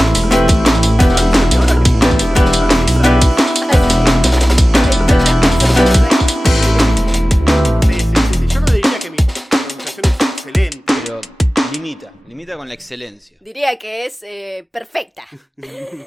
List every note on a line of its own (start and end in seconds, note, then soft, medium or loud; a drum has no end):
0.00 0.14 A1 loud
0.00 0.29 A3 medium
0.00 0.30 C4 medium
0.00 0.30 E4 medium
0.00 0.30 G4 medium
0.00 0.30 B4 loud
0.06 cross-stick soft
0.06 closed hi-hat soft
0.15 0.50 E1 medium
0.15 closed hi-hat medium
0.15 open hi-hat medium
0.15 ride medium
0.15 tambourine medium
0.24 cross-stick soft
0.31 0.97 A3 medium
0.31 0.98 C4 medium
0.31 0.98 E4 medium
0.31 0.98 G4 medium
0.31 0.99 B4 loud
0.31 closed hi-hat medium
0.31 closed hi-hat loud
0.48 0.99 A1 medium
0.48 kick loud
0.48 closed hi-hat medium
0.48 ride medium
0.48 tambourine medium
0.66 snare loud
0.66 closed hi-hat loud
0.66 closed hi-hat medium
0.75 tambourine soft
0.83 closed hi-hat medium
0.83 ride medium
0.83 tambourine medium
0.99 1.50 E1 loud
0.99 2.00 B3 medium
0.99 2.00 D4 medium
0.99 2.00 E4 medium
0.99 2.01 G4 medium
0.99 2.01 B4 medium
0.99 kick loud
0.99 closed hi-hat medium
1.09 snare soft
1.17 snare medium
1.17 closed hi-hat medium
1.17 ride medium
1.17 tambourine medium
1.34 snare loud
1.34 closed hi-hat medium
1.43 cross-stick soft
1.51 1.93 B1 medium
1.51 closed hi-hat medium
1.51 ride medium
1.51 tambourine medium
1.60 cross-stick soft
1.60 snare soft
1.68 closed hi-hat loud
1.68 closed hi-hat medium
1.77 cross-stick soft
1.85 kick loud
1.85 closed hi-hat medium
1.85 ride medium
1.85 tambourine medium
1.94 2.21 A1 medium
2.02 2.34 B3 medium
2.02 2.34 D4 medium
2.02 2.35 E4 medium
2.02 2.35 G4 medium
2.02 2.35 B4 medium
2.02 snare loud
2.02 closed hi-hat loud
2.02 closed hi-hat medium
2.11 kick medium
2.11 tambourine soft
2.19 2.35 E1 medium
2.19 closed hi-hat medium
2.19 ride medium
2.19 tambourine medium
2.35 2.86 E1 loud
2.35 3.02 B3 medium
2.35 3.02 D4 medium
2.35 3.03 E4 medium
2.35 3.03 G4 medium
2.35 3.03 B4 loud
2.35 kick loud
2.35 closed hi-hat medium
2.45 snare medium
2.53 closed hi-hat medium
2.53 ride medium
2.53 tambourine medium
2.70 snare loud
2.70 closed hi-hat medium
2.79 cross-stick soft
2.79 closed hi-hat soft
2.87 3.29 B1 medium
2.87 closed hi-hat medium
2.87 open hi-hat medium
2.87 ride medium
2.87 tambourine medium
2.96 cross-stick soft
3.03 3.70 B3 medium
3.03 3.71 D4 medium
3.03 3.71 E4 medium
3.03 3.71 G4 medium
3.03 3.72 B4 loud
3.03 closed hi-hat medium
3.21 kick loud
3.21 closed hi-hat medium
3.21 ride medium
3.21 tambourine medium
3.38 snare loud
3.38 closed hi-hat medium
3.47 tambourine soft
3.55 closed hi-hat medium
3.55 ride medium
3.55 tambourine medium
3.71 4.23 E1 loud
3.71 4.72 B3 medium
3.71 4.73 D4 medium
3.71 4.73 E4 medium
3.71 4.73 G4 medium
3.71 4.74 B4 medium
3.71 kick loud
3.71 closed hi-hat medium
3.71 closed hi-hat loud
3.81 snare soft
3.90 snare medium
3.90 closed hi-hat medium
3.90 closed hi-hat loud
3.90 ride medium
3.90 tambourine medium
4.07 snare loud
4.07 closed hi-hat medium
4.15 cross-stick soft
4.24 4.65 B1 medium
4.24 snare loud
4.24 closed hi-hat medium
4.24 ride medium
4.24 tambourine medium
4.32 cross-stick soft
4.32 snare loud
4.32 closed hi-hat medium
4.40 snare loud
4.40 closed hi-hat medium
4.50 cross-stick soft
4.50 snare loud
4.50 closed hi-hat medium
4.58 kick loud
4.58 closed hi-hat medium
4.58 closed hi-hat loud
4.58 ride medium
4.58 tambourine medium
4.67 4.94 A1 medium
4.74 5.07 B3 medium
4.74 5.07 D4 medium
4.74 5.07 E4 medium
4.74 5.07 G4 medium
4.74 5.07 B4 medium
4.74 snare loud
4.74 closed hi-hat loud
4.74 closed hi-hat medium
4.84 kick medium
4.84 tambourine soft
4.92 5.07 E1 medium
4.92 closed hi-hat loud
4.92 ride medium
4.92 tambourine medium
5.01 cross-stick soft
5.08 5.59 E1 loud
5.08 5.75 B3 medium
5.08 5.75 D4 medium
5.08 5.75 E4 medium
5.08 5.76 G4 medium
5.08 5.76 B4 loud
5.08 kick loud
5.08 closed hi-hat loud
5.08 closed hi-hat medium
5.18 snare soft
5.26 closed hi-hat loud
5.26 closed hi-hat medium
5.26 ride medium
5.26 tambourine medium
5.43 snare loud
5.43 closed hi-hat medium
5.51 cross-stick soft
5.51 closed hi-hat soft
5.51 tambourine soft
5.60 6.02 B1 medium
5.60 snare medium
5.60 closed hi-hat medium
5.60 open hi-hat medium
5.60 ride medium
5.60 tambourine medium
5.65 closed hi-hat medium
5.69 cross-stick soft
5.69 snare loud
5.69 closed hi-hat medium
5.73 6.43 B3 medium
5.73 snare medium
5.73 closed hi-hat medium
5.77 6.43 D4 medium
5.77 6.44 E4 medium
5.77 6.44 G4 medium
5.77 6.44 B4 loud
5.77 snare loud
5.77 closed hi-hat medium
5.85 snare medium
5.85 closed hi-hat medium
5.85 tambourine soft
5.90 snare medium
5.90 closed hi-hat medium
5.94 kick loud
5.94 closed hi-hat loud
5.94 closed hi-hat medium
5.94 ride medium
5.94 tambourine medium
6.11 snare loud
6.11 closed hi-hat medium
6.20 kick medium
6.20 tambourine soft
6.28 closed hi-hat medium
6.28 closed hi-hat loud
6.28 ride medium
6.28 tambourine medium
6.44 6.96 A1 loud
6.44 7.45 A3 medium
6.44 7.46 C4 medium
6.44 7.46 E4 medium
6.44 7.46 G4 medium
6.44 7.47 B4 medium
6.44 kick loud
6.44 closed hi-hat medium
6.44 crash medium
6.55 snare soft
6.63 snare soft
6.63 closed hi-hat medium
6.79 snare loud
6.79 closed hi-hat medium
6.97 7.38 E1 medium
6.97 closed hi-hat medium
7.07 snare soft
7.14 closed hi-hat medium
7.31 kick loud
7.31 closed hi-hat loud
7.31 closed hi-hat medium
7.40 7.67 D2 medium
7.47 7.80 A3 medium
7.47 7.80 C4 medium
7.47 7.80 E4 medium
7.47 7.80 G4 medium
7.47 7.81 B4 medium
7.47 snare loud
7.47 closed hi-hat medium
7.65 7.80 A1 medium
7.65 closed hi-hat medium
7.82 8.32 A1 loud
7.82 kick loud
7.82 closed hi-hat medium
7.91 snare soft
7.99 closed hi-hat medium
8.16 snare loud
8.16 closed hi-hat medium
8.25 closed hi-hat soft
8.33 8.75 E1 medium
8.33 closed hi-hat medium
8.50 closed hi-hat medium
8.67 kick loud
8.67 closed hi-hat medium
8.84 snare loud
8.84 closed hi-hat medium
9.01 closed hi-hat medium
9.18 kick loud
9.18 closed hi-hat medium
9.28 snare soft
9.35 snare soft
9.35 closed hi-hat medium
9.52 snare loud
9.52 closed hi-hat medium
9.70 closed hi-hat medium
9.78 snare soft
9.87 closed hi-hat medium
10.03 kick loud
10.03 snare loud
10.03 closed hi-hat medium
10.20 snare loud
10.20 closed hi-hat medium
10.37 closed hi-hat medium
10.55 kick loud
10.55 closed hi-hat medium
10.72 closed hi-hat medium
10.89 snare loud
10.89 closed hi-hat medium
11.06 closed hi-hat medium
11.23 closed hi-hat medium
11.40 kick loud
11.40 closed hi-hat medium
11.57 snare loud
11.57 closed hi-hat medium
11.74 closed hi-hat medium